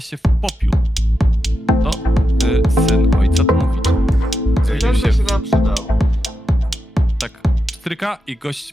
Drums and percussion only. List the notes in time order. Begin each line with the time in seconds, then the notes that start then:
0.25 kick
0.49 closed hi-hat
0.73 kick
0.97 closed hi-hat
1.21 kick
1.45 closed hi-hat
1.69 kick
1.92 closed hi-hat
2.17 kick
2.40 closed hi-hat
2.65 kick
2.88 closed hi-hat
3.13 kick
3.36 closed hi-hat
3.61 kick
3.85 closed hi-hat
4.09 kick
4.33 closed hi-hat
4.57 kick
4.81 closed hi-hat
5.05 kick
5.29 closed hi-hat
5.53 kick
5.77 closed hi-hat
6.01 kick
6.25 closed hi-hat
6.49 kick
6.73 closed hi-hat
6.97 kick
7.21 closed hi-hat
7.45 kick
7.69 closed hi-hat